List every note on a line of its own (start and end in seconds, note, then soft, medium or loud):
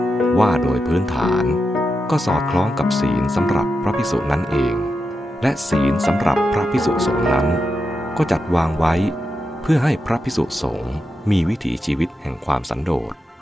0.00 2.24 B2 soft
0.00 0.66 F#3 soft
0.00 0.18 B3 soft
0.00 1.71 F#4 soft
0.20 2.24 B3 soft
1.22 2.24 F#3 soft
1.75 2.26 D#4 soft
2.29 6.99 C#3 soft
2.83 5.07 G#3 soft
3.38 4.50 F4 soft
3.94 5.71 C#5 soft
4.52 6.99 F4 soft
5.72 6.98 G#3 soft
5.72 6.02 C#5 soft
6.04 6.34 F5 soft
6.36 7.00 G#4 soft
6.36 6.98 G#5 soft
6.76 10.39 D#2 soft
6.86 10.49 A#2 soft
6.96 10.59 F#3 soft
7.06 10.69 F4 soft
7.16 10.79 A#4 soft
7.26 10.89 D#5 soft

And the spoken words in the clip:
ว่าโดยพื้นฐานก็สอดคล้องกับศีลสำหรับพระพิสุนั้นเองและศีลสำหรับพระพิสุสงฆ์นั้นก็จัดวางไว้เพื่อให้พระพิสุสงฆ์มีวิถีชีวิตแห่งความสันโดษ